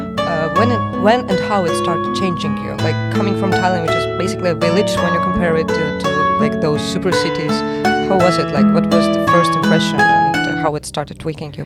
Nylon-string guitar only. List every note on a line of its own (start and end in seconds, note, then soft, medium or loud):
0.00 0.51 F#2 medium
0.00 0.40 A3 medium
0.17 0.55 C#3 medium
0.56 2.75 G#2 medium
0.93 1.53 B3 soft
1.31 1.91 B4 medium
1.68 2.28 F4 medium
2.05 2.64 B3 medium
2.43 2.79 G#3 medium
2.78 4.93 A2 medium
3.14 3.73 A3 soft
3.52 4.10 A4 medium
3.89 4.47 F#4 medium
4.25 4.83 A3 medium
4.62 4.98 F#3 medium
4.97 7.08 F#2 medium
5.34 5.90 A3 medium
5.69 6.26 A4 medium
6.04 6.61 F#4 medium
6.39 6.97 A3 medium
6.75 7.12 C#3 medium
7.12 8.17 D3 medium
7.48 7.82 A3 medium
7.84 8.16 A3 medium
7.84 8.17 F#4 medium
8.19 9.24 E3 medium
8.56 8.90 G#3 medium
8.91 9.23 G#3 medium
8.91 9.23 E4 medium
9.27 10.69 E3 medium
9.62 10.20 G#3 medium
9.98 10.56 G#4 medium
10.34 10.69 D4 medium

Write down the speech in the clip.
uh, when it when and how it started changing you? Like coming from Tallinn, which is basically a village, when you compare it to, to like those super cities, how was it? Like what was the first impression and uh, how it started tweaking you?